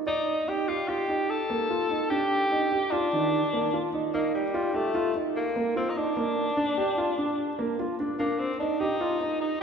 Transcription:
0, 0, Header, 1, 3, 480
1, 0, Start_track
1, 0, Tempo, 406229
1, 90, Time_signature, 5, 2, 24, 8
1, 11367, End_track
2, 0, Start_track
2, 0, Title_t, "Grand piano"
2, 0, Program_c, 0, 0
2, 79, Note_on_c, 0, 74, 77
2, 423, Note_off_c, 0, 74, 0
2, 568, Note_on_c, 0, 63, 68
2, 739, Note_off_c, 0, 63, 0
2, 806, Note_on_c, 0, 67, 63
2, 977, Note_off_c, 0, 67, 0
2, 1043, Note_on_c, 0, 65, 71
2, 1216, Note_off_c, 0, 65, 0
2, 1286, Note_on_c, 0, 63, 58
2, 1628, Note_off_c, 0, 63, 0
2, 1769, Note_on_c, 0, 58, 69
2, 1939, Note_off_c, 0, 58, 0
2, 2012, Note_on_c, 0, 65, 66
2, 2181, Note_off_c, 0, 65, 0
2, 2250, Note_on_c, 0, 63, 62
2, 2420, Note_off_c, 0, 63, 0
2, 2493, Note_on_c, 0, 62, 75
2, 2832, Note_off_c, 0, 62, 0
2, 2969, Note_on_c, 0, 63, 72
2, 3139, Note_off_c, 0, 63, 0
2, 3214, Note_on_c, 0, 67, 66
2, 3383, Note_off_c, 0, 67, 0
2, 3453, Note_on_c, 0, 65, 76
2, 3622, Note_off_c, 0, 65, 0
2, 3695, Note_on_c, 0, 51, 66
2, 4034, Note_off_c, 0, 51, 0
2, 4171, Note_on_c, 0, 58, 69
2, 4340, Note_off_c, 0, 58, 0
2, 4414, Note_on_c, 0, 65, 65
2, 4583, Note_off_c, 0, 65, 0
2, 4649, Note_on_c, 0, 63, 67
2, 4820, Note_off_c, 0, 63, 0
2, 4889, Note_on_c, 0, 63, 82
2, 5230, Note_off_c, 0, 63, 0
2, 5367, Note_on_c, 0, 65, 78
2, 5539, Note_off_c, 0, 65, 0
2, 5605, Note_on_c, 0, 67, 66
2, 5777, Note_off_c, 0, 67, 0
2, 5845, Note_on_c, 0, 65, 77
2, 6017, Note_off_c, 0, 65, 0
2, 6087, Note_on_c, 0, 63, 62
2, 6429, Note_off_c, 0, 63, 0
2, 6568, Note_on_c, 0, 58, 76
2, 6739, Note_off_c, 0, 58, 0
2, 6807, Note_on_c, 0, 65, 71
2, 6979, Note_off_c, 0, 65, 0
2, 7046, Note_on_c, 0, 63, 72
2, 7218, Note_off_c, 0, 63, 0
2, 7286, Note_on_c, 0, 58, 78
2, 7628, Note_off_c, 0, 58, 0
2, 7765, Note_on_c, 0, 62, 78
2, 7937, Note_off_c, 0, 62, 0
2, 8005, Note_on_c, 0, 67, 72
2, 8177, Note_off_c, 0, 67, 0
2, 8246, Note_on_c, 0, 65, 77
2, 8418, Note_off_c, 0, 65, 0
2, 8490, Note_on_c, 0, 62, 66
2, 8830, Note_off_c, 0, 62, 0
2, 8965, Note_on_c, 0, 58, 79
2, 9137, Note_off_c, 0, 58, 0
2, 9209, Note_on_c, 0, 65, 68
2, 9380, Note_off_c, 0, 65, 0
2, 9451, Note_on_c, 0, 62, 70
2, 9620, Note_off_c, 0, 62, 0
2, 9684, Note_on_c, 0, 62, 80
2, 10026, Note_off_c, 0, 62, 0
2, 10165, Note_on_c, 0, 63, 76
2, 10336, Note_off_c, 0, 63, 0
2, 10402, Note_on_c, 0, 67, 71
2, 10574, Note_off_c, 0, 67, 0
2, 10643, Note_on_c, 0, 65, 77
2, 10815, Note_off_c, 0, 65, 0
2, 10883, Note_on_c, 0, 63, 66
2, 11224, Note_off_c, 0, 63, 0
2, 11367, End_track
3, 0, Start_track
3, 0, Title_t, "Tenor saxophone"
3, 0, Program_c, 1, 66
3, 86, Note_on_c, 1, 63, 88
3, 572, Note_on_c, 1, 67, 78
3, 590, Note_off_c, 1, 63, 0
3, 799, Note_on_c, 1, 65, 83
3, 816, Note_off_c, 1, 67, 0
3, 1041, Note_on_c, 1, 67, 85
3, 1059, Note_off_c, 1, 65, 0
3, 1533, Note_on_c, 1, 69, 92
3, 1551, Note_off_c, 1, 67, 0
3, 2476, Note_off_c, 1, 69, 0
3, 2483, Note_on_c, 1, 67, 94
3, 3442, Note_on_c, 1, 62, 93
3, 3460, Note_off_c, 1, 67, 0
3, 4646, Note_off_c, 1, 62, 0
3, 4892, Note_on_c, 1, 58, 78
3, 5114, Note_off_c, 1, 58, 0
3, 5136, Note_on_c, 1, 55, 78
3, 5611, Note_on_c, 1, 57, 91
3, 5629, Note_off_c, 1, 55, 0
3, 6091, Note_off_c, 1, 57, 0
3, 6336, Note_on_c, 1, 58, 81
3, 6780, Note_off_c, 1, 58, 0
3, 6813, Note_on_c, 1, 60, 73
3, 6966, Note_on_c, 1, 63, 58
3, 6984, Note_off_c, 1, 60, 0
3, 7057, Note_on_c, 1, 62, 88
3, 7074, Note_off_c, 1, 63, 0
3, 9213, Note_off_c, 1, 62, 0
3, 9677, Note_on_c, 1, 58, 74
3, 9918, Note_on_c, 1, 60, 74
3, 9936, Note_off_c, 1, 58, 0
3, 10152, Note_off_c, 1, 60, 0
3, 10159, Note_on_c, 1, 62, 75
3, 10399, Note_on_c, 1, 63, 89
3, 10417, Note_off_c, 1, 62, 0
3, 11109, Note_off_c, 1, 63, 0
3, 11116, Note_on_c, 1, 63, 73
3, 11344, Note_off_c, 1, 63, 0
3, 11367, End_track
0, 0, End_of_file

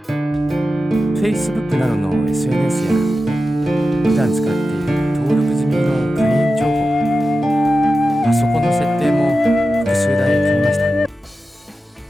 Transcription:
0, 0, Header, 1, 3, 480
1, 0, Start_track
1, 0, Key_signature, -1, "minor"
1, 0, Tempo, 823045
1, 55, Time_signature, 4, 2, 24, 8
1, 1014, Tempo, 773196
1, 2454, Tempo, 834492
1, 3414, Tempo, 882353
1, 3894, Tempo, 807537
1, 6541, End_track
2, 0, Start_track
2, 0, Title_t, "Flute"
2, 0, Program_c, 0, 73
2, 3655, Note_on_c, 0, 76, 53
2, 3893, Note_on_c, 0, 77, 45
2, 3902, Note_off_c, 0, 76, 0
2, 4381, Note_on_c, 0, 79, 51
2, 4390, Note_off_c, 0, 77, 0
2, 4858, Note_on_c, 0, 77, 53
2, 4867, Note_off_c, 0, 79, 0
2, 5337, Note_on_c, 0, 76, 51
2, 5346, Note_off_c, 0, 77, 0
2, 5820, Note_off_c, 0, 76, 0
2, 5824, Note_on_c, 0, 74, 57
2, 6541, Note_off_c, 0, 74, 0
2, 6541, End_track
3, 0, Start_track
3, 0, Title_t, "Nylon-string guitar"
3, 0, Program_c, 1, 24
3, 49, Note_on_c, 1, 50, 43
3, 293, Note_on_c, 1, 53, 28
3, 529, Note_on_c, 1, 57, 35
3, 682, Note_off_c, 1, 53, 0
3, 771, Note_on_c, 1, 53, 33
3, 914, Note_off_c, 1, 57, 0
3, 988, Note_off_c, 1, 50, 0
3, 1000, Note_on_c, 1, 50, 43
3, 1156, Note_off_c, 1, 53, 0
3, 1247, Note_on_c, 1, 57, 32
3, 1494, Note_on_c, 1, 53, 36
3, 1636, Note_off_c, 1, 57, 0
3, 1730, Note_on_c, 1, 57, 38
3, 1875, Note_off_c, 1, 53, 0
3, 1940, Note_off_c, 1, 50, 0
3, 1964, Note_on_c, 1, 50, 52
3, 2112, Note_off_c, 1, 57, 0
3, 2207, Note_on_c, 1, 53, 38
3, 2446, Note_on_c, 1, 57, 47
3, 2592, Note_off_c, 1, 53, 0
3, 2686, Note_on_c, 1, 53, 43
3, 2826, Note_off_c, 1, 57, 0
3, 2901, Note_off_c, 1, 50, 0
3, 2923, Note_on_c, 1, 50, 48
3, 3072, Note_off_c, 1, 53, 0
3, 3165, Note_on_c, 1, 57, 41
3, 3411, Note_on_c, 1, 53, 38
3, 3555, Note_off_c, 1, 57, 0
3, 3659, Note_on_c, 1, 57, 33
3, 3801, Note_off_c, 1, 53, 0
3, 3871, Note_off_c, 1, 50, 0
3, 3891, Note_on_c, 1, 50, 39
3, 3896, Note_off_c, 1, 57, 0
3, 4128, Note_on_c, 1, 57, 27
3, 4379, Note_on_c, 1, 62, 34
3, 4522, Note_off_c, 1, 57, 0
3, 4621, Note_on_c, 1, 57, 31
3, 4768, Note_off_c, 1, 62, 0
3, 4839, Note_off_c, 1, 50, 0
3, 4862, Note_on_c, 1, 46, 39
3, 4863, Note_off_c, 1, 57, 0
3, 5094, Note_on_c, 1, 53, 33
3, 5337, Note_on_c, 1, 62, 33
3, 5484, Note_off_c, 1, 53, 0
3, 5583, Note_on_c, 1, 58, 32
3, 5729, Note_off_c, 1, 62, 0
3, 5802, Note_off_c, 1, 46, 0
3, 5825, Note_on_c, 1, 43, 47
3, 5826, Note_off_c, 1, 58, 0
3, 6064, Note_on_c, 1, 50, 30
3, 6297, Note_on_c, 1, 62, 37
3, 6441, Note_off_c, 1, 50, 0
3, 6541, Note_off_c, 1, 43, 0
3, 6541, Note_off_c, 1, 62, 0
3, 6541, End_track
0, 0, End_of_file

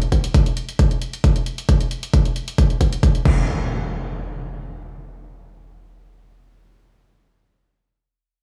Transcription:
0, 0, Header, 1, 3, 480
1, 0, Start_track
1, 0, Tempo, 447761
1, 1810, Time_signature, 4, 2, 24, 8
1, 9029, End_track
2, 0, Start_track
2, 0, Title_t, "Impact"
2, 0, Program_c, 0, 103
2, 3490, Note_on_c, 0, 60, 67
2, 7211, Note_off_c, 0, 60, 0
2, 9029, End_track
3, 0, Start_track
3, 0, Title_t, "Drums"
3, 17, Note_on_c, 9, 42, 50
3, 124, Note_off_c, 9, 42, 0
3, 129, Note_on_c, 9, 42, 64
3, 130, Note_on_c, 9, 36, 56
3, 237, Note_off_c, 9, 36, 0
3, 237, Note_off_c, 9, 42, 0
3, 256, Note_on_c, 9, 42, 52
3, 363, Note_off_c, 9, 42, 0
3, 369, Note_on_c, 9, 42, 90
3, 370, Note_on_c, 9, 36, 114
3, 476, Note_off_c, 9, 42, 0
3, 477, Note_off_c, 9, 36, 0
3, 495, Note_on_c, 9, 42, 50
3, 603, Note_off_c, 9, 42, 0
3, 608, Note_on_c, 9, 42, 60
3, 716, Note_off_c, 9, 42, 0
3, 735, Note_on_c, 9, 42, 51
3, 843, Note_off_c, 9, 42, 0
3, 849, Note_on_c, 9, 36, 104
3, 849, Note_on_c, 9, 42, 87
3, 956, Note_off_c, 9, 42, 0
3, 957, Note_off_c, 9, 36, 0
3, 976, Note_on_c, 9, 42, 45
3, 1083, Note_off_c, 9, 42, 0
3, 1089, Note_on_c, 9, 42, 64
3, 1196, Note_off_c, 9, 42, 0
3, 1216, Note_on_c, 9, 42, 46
3, 1323, Note_off_c, 9, 42, 0
3, 1329, Note_on_c, 9, 36, 109
3, 1329, Note_on_c, 9, 42, 88
3, 1436, Note_off_c, 9, 42, 0
3, 1437, Note_off_c, 9, 36, 0
3, 1455, Note_on_c, 9, 42, 52
3, 1562, Note_off_c, 9, 42, 0
3, 1568, Note_on_c, 9, 42, 64
3, 1676, Note_off_c, 9, 42, 0
3, 1695, Note_on_c, 9, 42, 51
3, 1803, Note_off_c, 9, 42, 0
3, 1808, Note_on_c, 9, 42, 93
3, 1809, Note_on_c, 9, 36, 107
3, 1916, Note_off_c, 9, 36, 0
3, 1916, Note_off_c, 9, 42, 0
3, 1935, Note_on_c, 9, 42, 55
3, 2042, Note_off_c, 9, 42, 0
3, 2048, Note_on_c, 9, 42, 64
3, 2155, Note_off_c, 9, 42, 0
3, 2176, Note_on_c, 9, 42, 54
3, 2283, Note_off_c, 9, 42, 0
3, 2289, Note_on_c, 9, 36, 112
3, 2289, Note_on_c, 9, 42, 96
3, 2396, Note_off_c, 9, 42, 0
3, 2397, Note_off_c, 9, 36, 0
3, 2416, Note_on_c, 9, 42, 49
3, 2523, Note_off_c, 9, 42, 0
3, 2529, Note_on_c, 9, 42, 65
3, 2637, Note_off_c, 9, 42, 0
3, 2656, Note_on_c, 9, 42, 53
3, 2763, Note_off_c, 9, 42, 0
3, 2769, Note_on_c, 9, 42, 92
3, 2770, Note_on_c, 9, 36, 106
3, 2877, Note_off_c, 9, 36, 0
3, 2877, Note_off_c, 9, 42, 0
3, 2896, Note_on_c, 9, 42, 47
3, 3003, Note_off_c, 9, 42, 0
3, 3009, Note_on_c, 9, 36, 56
3, 3009, Note_on_c, 9, 42, 65
3, 3116, Note_off_c, 9, 42, 0
3, 3117, Note_off_c, 9, 36, 0
3, 3136, Note_on_c, 9, 42, 50
3, 3243, Note_off_c, 9, 42, 0
3, 3249, Note_on_c, 9, 36, 106
3, 3249, Note_on_c, 9, 42, 92
3, 3356, Note_off_c, 9, 36, 0
3, 3357, Note_off_c, 9, 42, 0
3, 3376, Note_on_c, 9, 42, 53
3, 3483, Note_off_c, 9, 42, 0
3, 3489, Note_on_c, 9, 36, 115
3, 3489, Note_on_c, 9, 49, 88
3, 3596, Note_off_c, 9, 36, 0
3, 3596, Note_off_c, 9, 49, 0
3, 9029, End_track
0, 0, End_of_file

